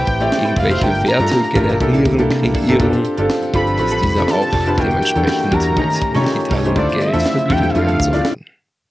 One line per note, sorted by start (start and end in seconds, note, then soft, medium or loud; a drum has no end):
0.00 0.20 A3 medium
0.00 0.21 C4 medium
0.00 0.21 E4 medium
0.00 0.21 G4 medium
0.00 0.83 B4 medium
0.00 0.71 C5 medium
0.00 0.54 G5 loud
0.07 0.28 A1 medium
0.07 muted clean electric guitar stroke soft
0.07 kick medium
0.07 closed hi-hat medium
0.20 0.57 A3 medium
0.20 0.57 C4 medium
0.20 0.57 E4 medium
0.20 0.58 G4 medium
0.20 0.58 D5 medium
0.20 muted clean electric guitar stroke soft
0.20 closed hi-hat soft
0.32 muted clean electric guitar stroke soft
0.32 snare loud
0.45 0.55 G3 soft
0.45 0.56 C4 soft
0.45 0.55 E4 medium
0.45 0.55 B4 medium
0.45 closed hi-hat soft
0.56 0.77 F1 medium
0.56 0.71 G3 medium
0.56 0.70 C4 medium
0.56 0.69 E4 medium
0.56 0.69 B4 medium
0.56 0.81 F5 medium
0.56 kick medium
0.56 open hi-hat medium
0.70 0.79 A3 medium
0.70 0.79 C4 medium
0.70 0.79 E4 medium
0.70 0.79 G4 medium
0.70 0.79 C5 medium
0.70 muted clean electric guitar stroke soft
0.70 closed hi-hat medium
0.81 1.02 G1 loud
0.81 0.96 G3 medium
0.81 1.10 A3 medium
0.81 1.10 D4 medium
0.81 0.95 D4 medium
0.81 1.10 F4 medium
0.81 0.94 F4 medium
0.81 1.10 G4 medium
0.81 1.10 A#4 medium
0.81 0.94 A#4 medium
0.81 1.06 G5 loud
0.81 kick loud
0.81 closed hi-hat medium
0.95 muted clean electric guitar stroke soft
0.95 closed hi-hat medium
1.06 1.78 A#5 loud
1.06 muted clean electric guitar stroke soft
1.06 closed hi-hat medium
1.19 1.29 G2 medium
1.19 1.30 G3 soft
1.19 1.48 A3 medium
1.19 1.48 D4 medium
1.19 1.30 D4 medium
1.19 1.29 F4 soft
1.19 1.48 F4 medium
1.19 1.48 G4 medium
1.19 1.48 A4 medium
1.19 1.29 A#4 medium
1.19 closed hi-hat soft
1.31 muted clean electric guitar stroke soft
1.31 snare loud
1.44 muted clean electric guitar stroke soft
1.44 closed hi-hat soft
1.55 1.76 G1 medium
1.55 1.69 G3 medium
1.55 1.75 A3 medium
1.55 1.69 D4 medium
1.55 1.75 D4 medium
1.55 1.68 F4 medium
1.55 1.75 F4 medium
1.55 1.76 G4 medium
1.55 1.67 A#4 medium
1.55 1.76 A#4 medium
1.55 kick medium
1.55 closed hi-hat medium
1.68 1.79 G3 soft
1.68 1.79 D4 soft
1.68 1.79 F4 medium
1.68 1.78 A#4 medium
1.68 closed hi-hat soft
1.80 1.93 C2 loud
1.80 2.09 A#3 medium
1.80 2.09 D4 medium
1.80 2.09 E4 medium
1.80 2.09 G4 medium
1.80 2.10 A4 medium
1.80 muted clean electric guitar stroke soft
1.80 kick medium
1.80 closed hi-hat medium
1.93 2.03 A#1 medium
1.93 2.03 A#3 medium
1.93 2.04 D4 medium
1.93 2.04 E4 medium
1.93 2.05 A4 medium
1.93 closed hi-hat soft
2.05 2.16 D2 medium
2.05 muted clean electric guitar stroke soft
2.05 kick medium
2.05 closed hi-hat medium
2.18 2.28 C2 medium
2.18 2.55 A#3 medium
2.18 2.55 D4 medium
2.18 2.56 E4 medium
2.18 2.56 G4 medium
2.18 2.56 A4 medium
2.18 muted clean electric guitar stroke soft
2.18 closed hi-hat soft
2.30 2.41 C3 medium
2.30 muted clean electric guitar stroke soft
2.30 snare loud
2.43 2.53 C2 medium
2.43 muted clean electric guitar stroke soft
2.43 closed hi-hat soft
2.54 2.69 A#3 medium
2.54 2.68 D4 medium
2.54 2.68 E4 medium
2.54 2.67 A4 medium
2.54 kick medium
2.54 open hi-hat medium
2.68 2.78 G1 medium
2.68 2.77 A#3 medium
2.68 2.77 D4 medium
2.68 2.77 E4 medium
2.68 2.77 G4 medium
2.68 2.78 A4 medium
2.68 muted clean electric guitar stroke soft
2.68 closed hi-hat medium
2.79 2.91 F1 loud
2.79 4.76 F3 medium
2.79 2.94 G3 medium
2.79 3.08 C4 medium
2.79 2.93 D4 medium
2.79 3.08 D4 medium
2.79 5.74 D4 medium
2.79 3.08 F4 medium
2.79 2.92 F4 medium
2.79 6.72 G4 medium
2.79 3.09 G4 medium
2.79 4.76 A4 medium
2.79 2.91 A4 medium
2.79 3.09 A4 medium
2.79 kick loud
2.79 closed hi-hat medium
2.93 muted clean electric guitar stroke soft
2.93 closed hi-hat medium
3.04 muted clean electric guitar stroke soft
3.04 closed hi-hat medium
3.17 3.27 G1 medium
3.17 3.27 G3 soft
3.17 3.46 C4 medium
3.17 3.46 D4 medium
3.17 3.28 D4 soft
3.17 3.28 F4 medium
3.17 3.46 F4 medium
3.17 3.46 G4 medium
3.17 3.27 A4 medium
3.17 3.46 A4 medium
3.17 closed hi-hat medium
3.29 muted clean electric guitar stroke soft
3.29 snare loud
3.42 muted clean electric guitar stroke soft
3.42 closed hi-hat soft
3.54 3.79 G1 medium
3.54 3.68 G3 medium
3.54 3.73 C4 medium
3.54 3.73 D4 medium
3.54 3.67 D4 medium
3.54 3.73 F4 medium
3.54 3.66 F4 medium
3.54 3.74 G4 medium
3.54 3.74 A4 medium
3.54 3.66 A4 medium
3.54 4.31 B5 loud
3.54 kick medium
3.54 closed hi-hat medium
3.67 3.77 G3 medium
3.67 3.77 D4 medium
3.67 3.77 F4 medium
3.67 3.77 A4 medium
3.67 closed hi-hat soft
3.78 3.99 A1 medium
3.78 4.07 C4 medium
3.78 4.07 D4 medium
3.78 4.07 F4 medium
3.78 4.08 G4 medium
3.78 4.08 A4 medium
3.78 muted clean electric guitar stroke soft
3.78 closed hi-hat medium
3.91 4.02 G3 medium
3.91 4.03 D4 medium
3.91 4.03 F4 medium
3.91 4.03 A4 medium
3.91 closed hi-hat soft
4.03 4.24 F1 medium
4.03 muted clean electric guitar stroke soft
4.03 kick medium
4.03 closed hi-hat medium
4.16 4.54 C4 medium
4.16 4.54 D4 medium
4.16 4.54 F4 medium
4.16 4.54 G4 medium
4.16 4.54 A4 medium
4.16 muted clean electric guitar stroke soft
4.16 snare soft
4.16 closed hi-hat soft
4.28 4.81 A5 loud
4.28 muted clean electric guitar stroke soft
4.28 snare loud
4.41 muted clean electric guitar stroke soft
4.41 closed hi-hat soft
4.52 4.77 F1 medium
4.52 4.67 G3 medium
4.52 4.66 D4 medium
4.52 4.65 F4 medium
4.52 4.65 A4 medium
4.52 kick medium
4.52 open hi-hat medium
4.66 4.75 C4 medium
4.66 4.75 D4 medium
4.66 4.75 F4 medium
4.66 4.75 G4 medium
4.66 4.76 B4 medium
4.66 muted clean electric guitar stroke soft
4.66 closed hi-hat medium
4.77 4.98 E1 loud
4.77 5.76 E3 medium
4.77 5.06 G3 medium
4.77 4.92 A#3 medium
4.77 5.76 A#3 medium
4.77 5.06 D4 medium
4.77 4.91 D4 medium
4.77 5.06 E4 medium
4.77 5.06 F#4 medium
4.77 4.90 G4 medium
4.77 5.06 A#4 medium
4.77 4.90 A#4 medium
4.77 5.55 G5 medium
4.77 kick loud
4.77 closed hi-hat medium
4.91 muted clean electric guitar stroke soft
4.91 closed hi-hat medium
5.02 muted clean electric guitar stroke soft
5.02 closed hi-hat medium
5.15 5.25 E2 medium
5.15 5.43 G3 medium
5.15 5.25 A#3 soft
5.15 5.44 D4 medium
5.15 5.26 D4 soft
5.15 5.44 E4 medium
5.15 5.44 F#4 medium
5.15 5.26 G4 soft
5.15 5.44 A4 medium
5.15 5.25 A#4 medium
5.15 closed hi-hat medium
5.27 muted clean electric guitar stroke soft
5.27 snare loud
5.40 muted clean electric guitar stroke soft
5.40 snare soft
5.40 closed hi-hat soft
5.51 5.78 E2 medium
5.51 5.71 G3 medium
5.51 5.65 A#3 medium
5.51 5.64 D4 medium
5.51 5.71 D4 medium
5.51 5.71 E4 medium
5.51 5.72 F#4 medium
5.51 5.64 G4 medium
5.51 5.72 A#4 medium
5.51 5.63 A#4 medium
5.51 6.52 A#5 medium
5.51 kick medium
5.51 closed hi-hat medium
5.64 5.75 A#3 medium
5.64 5.75 D4 medium
5.64 5.75 G4 medium
5.64 5.74 A#4 medium
5.64 closed hi-hat soft
5.76 5.97 D#3 medium
5.76 6.75 D#3 medium
5.76 5.91 G3 medium
5.76 6.05 A3 medium
5.76 6.75 A3 medium
5.76 5.89 C#4 medium
5.76 6.75 C#4 medium
5.76 6.05 C#4 medium
5.76 5.89 D#4 medium
5.76 6.06 D#4 medium
5.76 6.06 G4 medium
5.76 5.88 A4 medium
5.76 6.06 A#4 medium
5.76 kick medium
5.76 closed hi-hat medium
5.89 muted clean electric guitar stroke soft
5.89 closed hi-hat soft
6.01 muted clean electric guitar stroke soft
6.01 kick medium
6.01 closed hi-hat medium
6.14 6.24 C3 medium
6.14 6.25 G3 soft
6.14 6.51 A3 medium
6.14 6.52 C#4 medium
6.14 6.25 C#4 medium
6.14 6.25 D#4 medium
6.14 6.52 D#4 medium
6.14 6.21 F4 medium
6.14 6.24 A4 medium
6.14 6.52 C#5 medium
6.14 snare soft
6.14 closed hi-hat soft
6.22 6.55 G4 medium
6.26 muted clean electric guitar stroke soft
6.26 snare loud
6.40 muted clean electric guitar stroke soft
6.40 closed hi-hat soft
6.51 6.71 C2 medium
6.51 6.65 G3 medium
6.51 6.64 C#4 medium
6.51 6.63 D#4 medium
6.51 6.63 A4 loud
6.51 kick medium
6.51 open hi-hat medium
6.64 6.73 A3 medium
6.64 6.73 C#4 medium
6.64 6.74 D#4 medium
6.64 6.74 G4 medium
6.64 6.74 C5 medium
6.64 muted clean electric guitar stroke soft
6.64 closed hi-hat medium
6.75 6.87 D2 loud
6.75 8.36 D3 medium
6.75 6.90 F3 medium
6.75 8.36 F3 medium
6.75 7.04 A3 medium
6.75 6.89 C4 medium
6.75 8.36 C4 medium
6.75 7.04 D4 medium
6.75 8.36 D4 medium
6.75 7.05 E4 medium
6.75 6.89 E4 medium
6.75 7.05 F4 medium
6.75 6.88 A4 medium
6.75 7.05 C5 medium
6.75 7.00 D5 medium
6.75 kick loud
6.75 closed hi-hat medium
6.89 muted clean electric guitar stroke medium
6.89 closed hi-hat medium
7.00 7.53 E5 loud
7.00 muted clean electric guitar stroke soft
7.00 closed hi-hat medium
7.13 7.23 E2 medium
7.13 7.24 F3 soft
7.13 7.42 A3 medium
7.13 7.24 C4 soft
7.13 7.42 D4 medium
7.13 7.42 E4 medium
7.13 7.24 E4 medium
7.13 7.42 F4 medium
7.13 7.23 A4 medium
7.13 7.42 C5 medium
7.13 closed hi-hat medium
7.26 snare loud
7.38 muted clean electric guitar stroke medium
7.38 closed hi-hat soft
7.49 7.70 E2 medium
7.49 7.64 F3 medium
7.49 7.69 A3 medium
7.49 7.63 C4 medium
7.49 7.69 D4 medium
7.49 7.69 E4 medium
7.49 7.62 E4 medium
7.49 7.70 F4 medium
7.49 7.70 G4 medium
7.49 7.62 A4 medium
7.49 7.71 G5 loud
7.49 kick medium
7.49 closed hi-hat medium
7.63 7.73 F3 medium
7.63 7.74 C4 medium
7.63 7.73 E4 medium
7.63 7.73 A4 medium
7.63 closed hi-hat soft
7.70 7.78 E5 medium
7.74 7.95 F2 medium
7.74 8.03 A3 medium
7.74 8.03 D4 medium
7.74 8.04 E4 medium
7.74 8.04 F4 medium
7.74 8.04 A4 medium
7.74 8.25 F5 loud
7.74 muted clean electric guitar stroke soft
7.74 closed hi-hat medium
7.88 7.98 F3 medium
7.88 7.99 C4 medium
7.88 7.99 E4 medium
7.88 8.00 A4 medium
7.88 closed hi-hat soft
8.00 8.20 D2 medium
8.00 kick medium
8.00 closed hi-hat medium
8.13 8.36 A3 medium
8.13 8.36 D4 medium
8.13 8.36 E4 medium
8.13 8.36 F4 medium
8.13 8.36 D5 medium
8.13 muted clean electric guitar stroke soft
8.13 snare soft
8.13 closed hi-hat soft
8.24 muted clean electric guitar stroke soft
8.24 snare loud